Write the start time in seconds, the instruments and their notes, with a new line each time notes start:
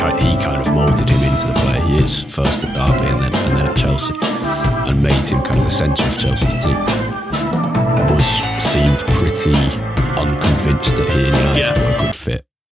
0.00 tonewheel organ C#3 G3 C4 A4
0.21 fingered electric bass G2, tonewheel organ E4, kick, open hi-hat
0.65 fingered electric bass D2, tonewheel organ D3 A3 D4 E4, high tom
0.87 mid tom
0.99 kick
1.09 fingered electric bass E1, kick, open hi-hat, splash
1.31 fingered electric bass E1, tonewheel organ E4
1.53 fingered electric bass A1, snare, open hi-hat
1.75 tonewheel organ G3 G#3 D4, muted fingered electric bass stroke
1.98 fingered electric bass D2, kick, open hi-hat
2.43 snare, open hi-hat
2.62 fingered electric bass E1, tonewheel organ F#5
2.67 tonewheel organ G5
2.87 fingered electric bass D2, tonewheel organ F#3 C4 F4 E5, kick, open hi-hat
3.09 fingered electric bass D2, tonewheel organ D5
3.32 fingered electric bass G2, tonewheel organ C5, snare, open hi-hat
3.51 tonewheel organ F#3 C4 F4 A4, muted fingered electric bass stroke
3.76 fingered electric bass C3, tonewheel organ E4, kick, open hi-hat
4.01 tonewheel organ D#4
4.20 tonewheel organ D4, snare, open hi-hat
4.42 fingered electric bass D2, tonewheel organ E4 G4
4.64 fingered electric bass A1, kick, open hi-hat
4.86 fingered electric bass A1
5.08 fingered electric bass D2, snare, open hi-hat
5.31 tonewheel organ G3 C4 C#4, muted fingered electric bass stroke
5.53 fingered electric bass G2, kick, open hi-hat
5.97 snare, open hi-hat
6.17 fingered electric bass A1, tonewheel organ F#5
6.21 tonewheel organ G5
6.42 fingered electric bass E1, tonewheel organ E5, kick, open hi-hat
6.63 fingered electric bass E1, tonewheel organ G3 G#3 D4 D5
6.86 fingered electric bass A1, tonewheel organ C5, snare, open hi-hat
7.08 tonewheel organ G4, muted fingered electric bass stroke
7.30 fingered electric bass D2, tonewheel organ E4, snare
7.53 mid tom
7.57 tonewheel organ D4
7.63 mid tom
7.74 fingered electric bass A1, tonewheel organ E3 A3 D4 E4, mid tom
7.97 tonewheel organ C4 A4, floor tom
8.08 floor tom
8.19 fingered electric bass A1, tonewheel organ C#4 G4 A4 C5, electric slide guitar A5, kick, crash
8.42 fingered electric bass A1, electric slide guitar F#5
8.63 fingered electric bass D2, electric slide guitar E5, snare, crash
8.86 electric slide guitar B4, muted fingered electric bass stroke
9.08 fingered electric bass G2, electric slide guitar A4, kick, crash
9.52 snare, crash
9.74 fingered electric bass A1
9.97 fingered electric bass D2, tonewheel organ D4 F4 F#4 C5, kick, crash
10.20 fingered electric bass D2
10.42 fingered electric bass G2, snare, crash
10.64 muted fingered electric bass stroke
10.87 fingered electric bass C3, electric slide guitar A4, kick, crash
11.09 electric slide guitar C5
11.31 snare, crash
11.54 fingered electric bass D2, electric slide guitar D5
11.76 fingered electric bass A1, tonewheel organ C#4 G4 A4 C5, kick, crash
11.98 fingered electric bass A1, electric slide guitar E5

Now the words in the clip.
he, he kind of moulded him into the player he is first at Derby and then and then at Chelsea, and made him kind of the centre of Chelsea's team. Was seemed pretty unconvinced that he and United Yeah. were a good fit.